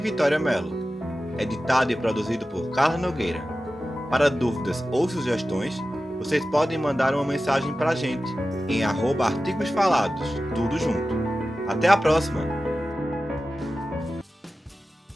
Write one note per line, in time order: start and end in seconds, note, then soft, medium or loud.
0.00 0.42 B2 medium
0.00 0.07 F#3 soft
0.00 0.08 B3 soft
0.00 0.08 F#4 medium
0.00 0.39 D#5 medium
0.00 0.42 E5 medium
0.07 0.36 F#3 soft
0.07 0.37 B3 soft
0.07 0.37 F#4 soft
0.39 0.68 F#3 soft
0.39 0.68 B3 soft
0.39 0.69 F#4 soft
0.71 1.00 F#3 soft
0.71 1.00 B3 soft
0.71 1.00 F#4 soft
1.01 1.33 E2 soft
1.01 1.27 E5 soft
1.18 1.43 G#4 soft
1.33 1.59 B2 soft
1.33 1.62 G#3 soft
1.33 1.62 B3 soft
1.49 1.74 B5 soft
1.64 1.93 G#3 soft
1.64 1.93 B3 soft
1.64 1.90 E5 soft
1.79 2.05 G#4 soft
1.97 2.21 B2 soft
1.97 2.24 G#3 soft
1.97 2.25 B3 soft
2.10 2.36 B5 soft
2.26 2.54 G#3 soft
2.26 2.55 B3 soft
2.26 2.51 E5 soft
2.42 2.67 G#4 soft
2.56 2.81 B2 soft
2.56 2.85 G#3 soft
2.56 2.85 B3 soft
2.72 2.88 B5 soft
2.88 3.18 D#2 medium
2.88 3.13 F#5 soft
3.04 3.29 A4 soft
3.19 3.44 D#3 soft
3.19 3.47 A3 soft
3.19 3.47 B3 soft
3.35 3.59 B5 soft
3.49 3.77 A3 soft
3.49 3.77 B3 soft
3.49 3.74 F#5 soft
3.67 3.91 A4 soft
3.81 4.05 D#3 soft
3.81 4.09 A3 soft
3.81 4.09 B3 soft
3.96 4.12 B5 soft
4.10 4.41 E2 medium
4.10 4.36 E5 soft
4.25 4.50 G#4 soft
4.41 4.66 B2 soft
4.41 4.69 G#3 soft
4.41 4.69 B3 soft
4.56 4.72 B5 soft
4.71 5.01 B2 medium
4.71 4.96 D#5 soft
4.87 5.12 F#4 soft
5.01 5.30 F#3 soft
5.01 5.30 D#4 soft
5.17 5.42 B5 soft
5.32 5.61 F#3 soft
5.32 5.61 D#4 soft
5.32 5.58 D#5 medium
5.48 5.73 F#4 soft
5.63 5.88 F#3 soft
5.63 5.91 D#4 soft
5.79 6.03 B5 soft
5.92 6.21 F#3 soft
5.92 6.21 D#4 soft
5.92 6.18 D#5 soft
6.09 6.34 F#4 soft
6.25 6.50 F#3 soft
6.25 6.53 D#4 soft
6.41 6.56 B5 soft
6.54 6.84 A#2 medium
6.54 6.79 E5 soft
6.72 6.96 F#4 soft
6.87 7.14 F#3 medium
6.87 7.11 A#3 medium
7.03 7.26 C#6 soft
7.18 7.45 F#3 soft
7.18 7.41 E5 medium
7.31 7.55 F#4 medium
7.47 7.74 F#3 soft
7.47 7.71 A#3 medium
7.62 7.77 C#6 medium
7.79 8.07 B2 medium
7.79 8.03 D#5 soft
7.94 8.18 F#4 medium
8.08 8.35 F#3 medium
8.08 8.36 D#4 soft
8.24 8.38 B5 medium
8.37 8.67 F#2 medium
8.37 8.62 C#5 medium
8.53 8.77 F#4 soft
8.69 8.93 C#3 medium
8.69 8.96 A3 soft
8.69 8.96 C#4 medium
8.84 9.08 A5 medium
8.98 9.26 A3 medium
8.98 9.26 C#4 medium
8.98 9.23 C#5 medium
9.12 9.38 F#4 medium
9.28 9.53 C#3 medium
9.28 9.56 A3 medium
9.28 9.56 C#4 medium
9.45 9.69 A5 medium
9.60 9.88 A3 soft
9.60 9.88 C#4 medium
9.60 9.85 C#5 medium
9.74 9.99 F#4 medium
9.90 10.15 C#3 medium
9.90 10.18 A3 medium
9.90 10.18 C#4 soft
10.05 10.21 A5 medium
10.21 10.51 D2 medium
10.21 10.45 B4 medium
10.35 10.61 F#4 medium
10.51 10.76 A2 medium
10.51 10.79 A3 soft
10.51 10.79 B3 medium
10.65 10.90 A5 medium
10.81 11.09 A3 medium
10.81 11.09 B3 medium
10.81 11.06 B4 medium
10.95 11.20 F#4 medium
11.10 11.36 A2 medium
11.10 11.38 A3 medium
11.10 11.39 B3 soft
11.25 11.51 A5 medium
11.40 11.69 A3 medium
11.40 11.70 B3 soft
11.40 11.67 B4 medium
11.58 11.83 F#4 medium
11.72 11.98 A2 medium
11.72 12.01 A3 soft
11.72 12.01 B3 medium
11.88 12.04 A5 medium
12.05 12.35 D2 medium
12.05 12.30 B4 medium
12.21 12.45 E4 medium
12.34 12.60 D3 medium
12.34 12.64 G#3 soft
12.34 12.63 B3 medium
12.50 12.76 G#5 medium
12.65 12.94 G#3 medium
12.65 12.94 B3 medium
12.65 12.91 B4 medium
12.81 13.07 E4 medium
12.97 13.23 D3 soft
12.97 13.26 G#3 soft
12.97 13.26 B3 soft
13.13 13.29 G#5 soft
13.29 13.60 C#2 medium
13.29 13.55 C#5 soft
13.45 13.71 E4 medium
13.61 13.87 C#3 soft
13.61 13.90 A3 soft
13.61 13.90 C#4 soft
13.77 13.93 A5 medium
13.91 14.21 E2 medium
13.91 14.18 C#5 medium
14.09 14.21 E4 soft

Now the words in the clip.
Vitória Melo. Editado e produzido por Carla Nogueira. Para dúvidas ou sugestões, vocês podem mandar uma mensagem para a gente em arroba artigos falados, tudo junto. Até a próxima!